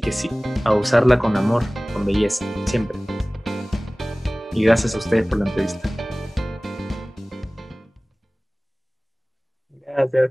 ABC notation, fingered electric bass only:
X:1
M:4/4
L:1/16
Q:"Swing 16ths" 1/4=114
K:Gm
V:1 name="Fingered electric bass" clef=bass
C,,2 C, C, C,,2 C, C, C,,2 C,2 ^F,,,2 G,,,2- | G,,,2 G,, G,, G,,,2 G,, G,, G,,,2 G,,2 =E,,,2 F,,,2- | F,,,2 F,, F,, F,,,2 F,, F,, F,,,2 F,,2 F,,,2 ^F,,,2 | G,,,2 G,, G,, G,,,2 G,, G,, G,,,2 G,,2 F,,,2 ^F,,,2 |]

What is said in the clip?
que sí, a usarla con amor, con belleza, siempre. Y gracias a ustedes por la entrevista. Gracias,